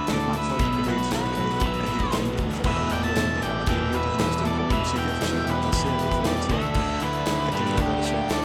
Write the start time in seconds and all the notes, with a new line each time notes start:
Already playing: D3 A3 D4 E4 E5
0.07 D2 A3 A4, snare, closed hi-hat
0.13 D5
0.20 closed hi-hat
0.33 D3 E5, closed hi-hat
0.38 B4
0.48 snare
0.59 B1 B2 F#3, kick, closed hi-hat
0.63 B3
0.72 closed hi-hat
0.84 B1 E4 F#4, closed hi-hat
0.88 B4
0.98 closed hi-hat
1.11 B1 F#3 F#4 B4, snare, closed hi-hat
1.24 snare
1.35 B1 E3, closed hi-hat
1.50 snare
1.60 B1 B2 F#3 B3 B4, kick, closed hi-hat
1.65 B3 E5
1.74 closed hi-hat
1.86 B1 E3, closed hi-hat
1.99 kick, closed hi-hat
2.12 B1 F#3, snare, closed hi-hat
2.25 closed hi-hat
2.37 D2 E3, kick, closed hi-hat
2.51 snare, closed hi-hat
2.64 E1 E2 B2 E3 B4 E5, kick, crash
2.68 E3
2.90 E1 E4 D5 G5, closed hi-hat
3.03 E5 A5, closed hi-hat
3.16 E1 G3, snare, closed hi-hat, tambourine
3.42 A1 E3 D5 G5, closed hi-hat
3.66 E1 E2 B2 E3 B3 E5 G5, kick, closed hi-hat
3.93 E3 B4 E5, closed hi-hat
4.19 E1 G3 B4 E5, snare, closed hi-hat, tambourine
4.32 closed hi-hat
4.44 E3 A4 D5, closed hi-hat
4.56 A4 D5
4.69 E1 E2 B2 E3 B4 E5, kick, closed hi-hat
4.84 closed hi-hat
4.96 E1 E4 E5 G5, closed hi-hat
5.08 closed hi-hat
5.21 E1 G3, snare, closed hi-hat, tambourine
5.36 snare
5.46 E1 E3 G4, closed hi-hat
5.50 B4
5.61 snare
5.72 E1 E2 B2 E3 B3, kick, closed hi-hat
5.86 closed hi-hat
5.99 E1 E3, closed hi-hat
6.12 kick, closed hi-hat
6.23 E2 G3 G4, snare, closed hi-hat, tambourine
6.27 D5
6.37 closed hi-hat
6.49 D2 D3 A3 D4 A4 E5, kick, closed hi-hat
6.61 closed hi-hat
6.74 D2 D3, kick, crash
7.00 D2 E4 B4, closed hi-hat
7.13 closed hi-hat
7.26 D2 A3, snare, closed hi-hat, tambourine
7.40 snare
7.52 G2 D3 A3 D4 G4 B4, closed hi-hat
7.65 snare
7.77 D2 D4 G4, kick, closed hi-hat
8.03 D3 D4 G4, closed hi-hat
8.29 D2 A3 A4 D5, snare, closed hi-hat, tambourine